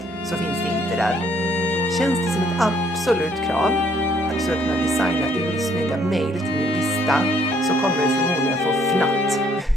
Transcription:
<<
  \new Staff \with { instrumentName = "Violin" } { \time 3/4 \key f \minor \tempo 4 = 57 f''4 bes''4 aes''4 | g''4 ees''4. r8 | ees''4 aes''4 g''4 | }
  \new Staff \with { instrumentName = "Violin" } { \time 3/4 \key f \minor f'4 bes'4 aes'4 | g'4 ees'4. r8 | ees'4 aes'4 g'4 | }
  \new Staff \with { instrumentName = "Viola" } { \time 3/4 \key f \minor aes4 g8 f4. | g4 c'4 bes8 des'8 | c'2 bes8 aes8 | }
  \new Staff \with { instrumentName = "Cello" } { \clef bass \time 3/4 \key f \minor f,2. | ees,2 g,4 | aes,4 c4 des4 | }
>>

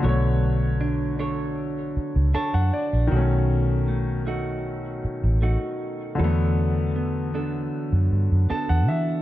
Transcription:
<<
  \new Staff \with { instrumentName = "Clean electric guitar" } { \time 4/4 \key b \minor \tempo 4 = 78 <b cis''>4 d'8 <d' a' cis''>4. <d' a' cis''>4 | <b, fis'>4 a8 <a dis' fis'>4. <a dis' fis'>4 | <e a'>4 b8 <b d' a'>4. <b d' a'>4 | }
  \new Staff \with { instrumentName = "Grand piano" } { \time 4/4 \key b \minor r2. a''16 fis''16 d''8 | r1 | r2. a''16 fis''16 e''8 | }
  \new Staff \with { instrumentName = "Grand piano" } { \clef bass \time 4/4 \key b \minor <d fis a cis''>1 | <dis fis a cis'>1 | <d fis a b>1 | }
  \new Staff \with { instrumentName = "Fingered electric bass" } { \clef bass \time 4/4 \key b \minor b,,2~ b,,8 r16 cis,16 r16 fis,16 r16 bes,,16 | b,,2~ b,,8 r16 a,,8 r8. | e,2 r16 fis,16 g,16 fis,16 r16 e,16 e8 | }
>>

